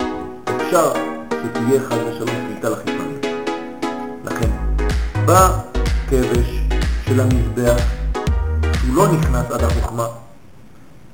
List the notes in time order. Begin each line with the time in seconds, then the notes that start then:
0.00 B3 D#4 F#4 G#4
0.47 B3 D#4 F#4 G#4
0.59 A#3 D#4 G4 A#4
0.95 A#3 D#4 G4 C#5
1.31 A#3 D#4 G4 A#4
1.55 A#3 D#4 G4 A#4
1.91 A#3 D#4 G4 A#4
2.27 B3 C#4 E4 G#4
2.87 B3 C#4 E4 G#4
3.23 B3 C#4 E4 G#4
3.47 B3 C#4 E4 G#4
3.82 B3 C#4 E4 G#4
4.30 B3 C#4 E4 G#4
4.42 G#1 B3 D#4 F#4 G#4, kick
4.78 B3 D#4 F#4 G#4
4.91 kick, snare, clap
5.15 G#2 B3 D#4 F#4 B4
5.38 B3 D#4 F#4 A#4, kick
5.74 G#1 B3 D#4 F#4 A#4
5.87 kick, snare, clap
6.23 B3 D#4 F#4 G#4
6.34 G#1 B3 D#4 F#4 A#4, kick
6.70 B3 D#4 F#4 G#4
6.83 kick, snare, clap
7.07 G#2 B3 D#4 F#4 G#4
7.31 B3 D#4 F#4 G#4, kick
7.67 G#1 B3 D#4 F#4 B4
7.79 kick, snare, clap
8.15 B3 D#4 F#4 G#4
8.27 D#2 A#3 D#4 G4 A#4, kick
8.63 A#3 D#4 G4 A#4
8.75 kick, snare, clap
8.99 D#3 A#3 D#4 G4 A#4
9.23 A#3 D#4 G4 A#4, kick
9.59 D#2 A#3 D#4 G4 C#5
9.71 kick, snare, clap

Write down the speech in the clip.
אפשר שתהיה חז ושלום שליטה לחיצונים. לכן, בא כבש של המזבח, שהוא לא נכנס עד החוכמה,